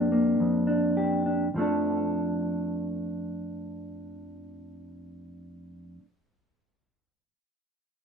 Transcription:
0.00 0.39 F2 medium
0.00 0.11 A#3 soft
0.00 0.66 D4 soft
0.00 0.96 G4 soft
0.12 1.46 A#3 soft
0.40 1.53 F2 soft
0.67 1.24 D4 soft
0.97 1.47 G4 soft
1.26 1.47 D4 soft
1.54 5.98 F2 soft
1.54 5.99 F3 soft
1.54 6.01 A3 soft
1.59 6.03 D4 soft
1.59 6.05 A4 soft

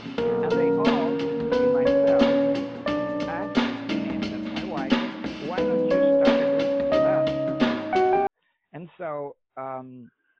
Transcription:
0.00 0.15 A#1 medium
0.00 0.14 E3 medium
0.00 0.15 A3 soft
0.00 0.15 A#3 soft
0.06 high conga soft
0.06 shaker soft
0.18 0.82 B1 loud
0.18 0.45 A#3 medium
0.18 0.44 A#4 medium
0.18 kick loud
0.18 closed hi-hat medium
0.18 shaker medium
0.39 shaker soft
0.46 0.52 A4 medium
0.50 1.49 D#3 medium
0.50 1.50 A#3 medium
0.50 1.50 C#4 medium
0.50 1.56 A#4 medium
0.50 closed hi-hat medium
0.50 shaker soft
0.73 shaker soft
0.85 1.50 F#1 medium
0.85 snare loud
0.85 closed hi-hat medium
0.85 shaker medium
1.07 shaker soft
1.19 closed hi-hat medium
1.19 low conga medium
1.19 shaker soft
1.40 kick medium
1.40 shaker soft
1.52 2.17 F#1 loud
1.52 1.85 B3 medium
1.52 1.87 B4 medium
1.52 kick medium
1.52 closed hi-hat medium
1.52 shaker medium
1.73 shaker soft
1.85 2.20 C#4 medium
1.85 2.50 C#5 medium
1.85 kick medium
1.85 closed hi-hat medium
1.85 shaker soft
2.07 closed hi-hat medium
2.07 high conga medium
2.07 shaker soft
2.19 2.84 A#1 medium
2.19 2.51 D#3 soft
2.19 2.51 A#3 soft
2.19 2.51 C#4 medium
2.19 snare loud
2.19 closed hi-hat medium
2.19 shaker medium
2.41 shaker soft
2.55 closed hi-hat medium
2.55 low conga medium
2.55 shaker soft
2.75 high conga soft
2.75 shaker soft
2.86 3.52 B1 loud
2.86 3.52 D4 medium
2.86 3.50 D5 medium
2.86 kick loud
2.86 closed hi-hat medium
2.86 shaker medium
3.08 shaker soft
3.20 kick medium
3.20 closed hi-hat medium
3.20 shaker soft
3.42 shaker soft
3.55 4.19 A1 medium
3.55 snare loud
3.55 closed hi-hat medium
3.55 shaker medium
3.76 shaker soft
3.88 5.53 G3 medium
3.88 5.54 A3 soft
3.88 5.54 D#4 medium
3.88 closed hi-hat medium
3.88 low conga medium
3.88 shaker soft
4.10 kick medium
4.10 shaker soft
4.22 4.86 G1 medium
4.22 kick medium
4.22 closed hi-hat medium
4.22 shaker medium
4.43 snare soft
4.43 shaker soft
4.56 kick medium
4.56 closed hi-hat medium
4.56 shaker soft
4.77 closed hi-hat soft
4.77 high conga medium
4.77 shaker soft
4.90 5.54 D#2 medium
4.90 snare loud
4.90 closed hi-hat medium
4.90 shaker medium
5.11 shaker soft
5.24 kick medium
5.24 open hi-hat medium
5.24 low conga medium
5.24 shaker soft
5.45 high conga soft
5.45 shaker soft
5.57 6.22 E2 loud
5.57 6.05 F#3 soft
5.57 6.06 G#3 soft
5.57 5.90 B3 medium
5.57 6.06 D#4 medium
5.57 5.92 B4 medium
5.57 kick loud
5.57 closed hi-hat medium
5.57 shaker medium
5.78 shaker soft
5.90 6.89 C#4 medium
5.90 6.95 C#5 medium
5.90 closed hi-hat medium
5.90 shaker soft
6.12 shaker soft
6.25 6.89 F#2 medium
6.25 snare loud
6.25 closed hi-hat medium
6.25 shaker medium
6.47 shaker soft
6.59 closed hi-hat medium
6.59 low conga medium
6.59 shaker soft
6.79 kick medium
6.79 shaker soft
6.92 7.56 C#2 medium
6.92 7.90 D#4 medium
6.92 7.96 D#5 loud
6.92 kick medium
6.92 closed hi-hat medium
6.92 shaker medium
7.13 shaker soft
7.26 kick medium
7.26 closed hi-hat medium
7.26 shaker soft
7.48 high conga medium
7.48 shaker soft
7.60 8.24 G#1 medium
7.60 snare loud
7.60 closed hi-hat medium
7.60 shaker medium
7.81 shaker soft
7.93 8.14 F#4 medium
7.93 8.12 F#5 loud
7.93 closed hi-hat medium
7.93 low conga medium
7.93 shaker soft
8.13 8.27 G4 medium
8.13 8.27 G5 medium
8.13 high conga soft
8.13 shaker soft

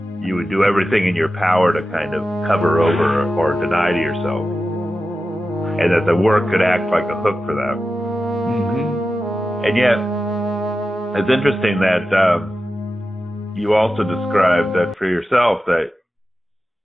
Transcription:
0.00 8.91 G#2 medium
0.00 8.92 G#3 medium
0.00 1.40 D#4 soft
1.90 1.99 A#3 soft
1.97 2.92 G#3 medium
2.61 11.15 F4 soft
2.93 3.01 A#3 medium
3.00 4.39 G#3 medium
4.37 4.48 D#3 medium
4.47 4.55 F3 medium
4.53 4.63 D#3 soft
4.62 4.70 F3 soft
4.68 4.77 D#3 medium
4.76 4.86 F3 medium
4.85 4.93 D#3 soft
4.91 5.02 F3 medium
5.00 5.08 D#3 medium
5.07 5.16 F3 medium
5.15 5.24 D#3 medium
5.23 5.31 F3 medium
5.30 5.40 D#3 soft
5.39 5.51 F3 medium
5.49 6.08 D#3 medium
6.06 6.25 F3 medium
6.23 6.38 G#3 medium
6.36 6.41 A#3 medium
6.41 6.48 A#3 soft
6.47 6.59 G#3 medium
6.58 6.73 A#3 medium
6.71 7.31 G#3 medium
7.58 9.24 A#3 medium
8.92 14.94 G#2 medium
8.92 14.94 G#3 medium
9.22 12.35 G#3 medium
13.86 14.90 C4 medium

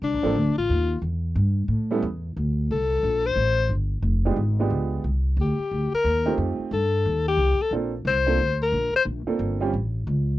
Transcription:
0.02 0.13 C2 medium
0.02 0.54 D4 medium
0.13 0.23 A#1 medium
0.23 0.34 A1 medium
0.23 0.34 F3 medium
0.23 0.34 A#3 medium
0.23 0.34 C4 medium
0.23 0.34 D4 medium
0.23 0.34 A4 medium
0.35 0.48 D2 medium
0.46 0.57 A#1 medium
0.57 0.68 A1 medium
0.57 1.00 F4 medium
0.70 1.01 D#2 medium
1.02 1.35 E2 medium
1.35 1.67 G2 medium
1.68 2.01 A2 medium
1.91 2.02 G3 medium
1.91 2.02 B3 medium
1.91 2.02 C#4 medium
1.91 2.02 E4 medium
1.91 2.02 A4 medium
2.02 2.35 E2 loud
2.37 2.69 D2 medium
2.71 3.02 C2 medium
2.71 3.28 A4 medium
3.03 3.35 A#1 medium
3.26 3.71 C5 loud
3.36 3.69 A1 medium
3.69 4.02 G1 medium
4.02 4.36 F1 medium
4.25 4.36 G#3 medium
4.25 4.36 B3 medium
4.25 4.36 D4 medium
4.25 4.36 F4 medium
4.25 4.37 G4 medium
4.36 4.69 G#1 medium
4.59 5.02 G#3 medium
4.59 5.02 B3 medium
4.59 5.02 D4 medium
4.59 5.03 F4 medium
4.59 5.03 G4 medium
4.70 5.03 C#2 medium
5.04 5.36 C2 medium
5.37 5.57 D2 medium
5.41 5.90 G4 medium
5.58 muted upright bass stroke soft
5.71 5.91 D2 medium
5.93 6.36 A#4 medium
5.93 muted upright bass stroke soft
6.04 6.37 D#2 medium
6.26 6.69 A3 medium
6.26 6.69 C4 medium
6.26 6.69 D#4 medium
6.26 6.69 F4 medium
6.26 6.69 G4 medium
6.38 6.57 F2 medium
6.59 muted upright bass stroke soft
6.71 7.04 G2 medium
6.71 7.23 A4 medium
7.05 7.37 D#2 medium
7.28 7.63 G4 medium
7.37 7.57 C2 medium
7.59 7.73 A4 medium
7.59 muted upright bass stroke soft
7.71 8.04 A#1 medium
7.71 7.91 A#3 medium
7.71 7.91 C4 medium
7.71 7.91 D4 medium
7.71 7.92 F4 medium
7.71 7.91 A4 medium
8.05 8.37 C2 medium
8.05 8.57 C5 medium
8.26 8.37 A#3 medium
8.26 8.37 C4 medium
8.26 8.37 D4 medium
8.26 8.38 F4 medium
8.26 8.38 A4 medium
8.38 8.71 D2 medium
8.62 8.92 A#4 medium
8.72 8.92 A#1 medium
8.94 9.02 C5 medium
8.94 muted upright bass stroke soft
9.05 9.25 A#1 medium
9.27 9.58 A#3 medium
9.27 9.58 C4 medium
9.27 9.58 D4 medium
9.27 9.58 F4 medium
9.27 9.58 A4 medium
9.27 muted upright bass stroke soft
9.39 9.71 G1 medium
9.60 9.71 G3 medium
9.60 9.71 C4 medium
9.60 9.71 C#4 medium
9.60 9.71 F4 medium
9.60 9.72 G4 medium
9.73 10.05 A1 medium
10.07 10.38 C#2 medium

